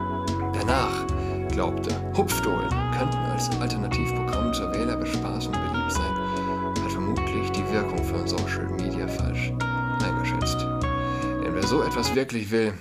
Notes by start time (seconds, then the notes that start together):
Already playing: F#1 F#2 F#3 B3 C#4 E4 F#4 G#4 B4
0.28 F#1 E4, snare, closed hi-hat
0.42 F#5
0.69 F#1 F#4, kick, closed hi-hat
1.09 F#1 C#4, kick, closed hi-hat
1.50 F#1 E4, kick, closed hi-hat
1.90 F#1 F#4, snare, closed hi-hat
2.30 A#1 C#4 A#4, closed hi-hat
2.71 B1 B2 A#3 B3 D#4 G#4, kick, closed hi-hat
3.12 C#4, closed hi-hat
3.52 B1 D#4, snare, closed hi-hat
3.58 F#4
3.92 B1 F#4, kick, closed hi-hat
4.33 B1 C#4 D#5, kick, closed hi-hat
4.74 B1 D#4, closed hi-hat
5.14 B1 F#4, snare, closed hi-hat
5.53 E1 C#4 G#4, closed hi-hat
5.74 A#4
5.95 F#1 F#2 F#3 C#4 E4 G#4 B4, kick, closed hi-hat
6.36 C#4, closed hi-hat
6.76 F#1 E4, snare, closed hi-hat
7.16 F#1 F#4, kick, closed hi-hat
7.57 F#1 C#4, closed hi-hat
7.97 F#1 E4, kick, closed hi-hat
8.38 F#1 F#4, snare, closed hi-hat
8.79 A#1 C#4, closed hi-hat
9.08 D#5
9.19 B1 B2 B3 C#4 D#4, kick, closed hi-hat
9.60 C#4 A#4, closed hi-hat
10.00 B1 D#4, snare, closed hi-hat
10.41 B1 F#4 D#5, kick, closed hi-hat
10.81 B1 C#4 C#5, kick, closed hi-hat
11.22 B1 D#4, closed hi-hat
11.62 B1 F#4 B4, snare, closed hi-hat
12.03 E1 C#4 G#4, closed hi-hat